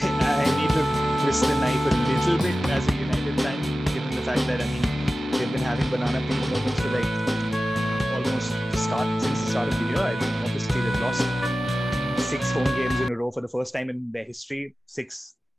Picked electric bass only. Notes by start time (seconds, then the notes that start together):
Already playing: D2
0.21 D2
0.44 F#2
0.70 C#2
0.93 D2
1.30 D2
1.42 D2
1.66 D2
1.91 D2
2.16 D2
2.41 F#2
2.66 C#2
2.89 D2
3.13 D2
3.62 D2
4.11 D2
4.35 D2
4.60 C#2
4.84 D2
5.08 D2
5.56 D2
6.05 D2
6.29 D2
6.53 G#1
6.78 A1
7.03 A1
7.28 A1
7.52 A1
7.76 A1
8.00 B1
8.26 A1
8.50 A1
8.74 A1
8.99 A1
9.23 A1
9.48 A1
9.72 A1
9.96 B1
10.21 A1
10.46 A1
10.69 B1
10.94 B1
11.19 B1
11.43 B1
11.68 B1
11.93 C#2
12.17 B1
12.42 B1
12.66 B1
12.91 B1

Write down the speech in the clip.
I need to twist the knife a little bit as a United fan, given the fact that I mean they've been having banana peel moments for like almost the start since the start of the year. I think obviously they've lost six home games in a row for the first time in their history, six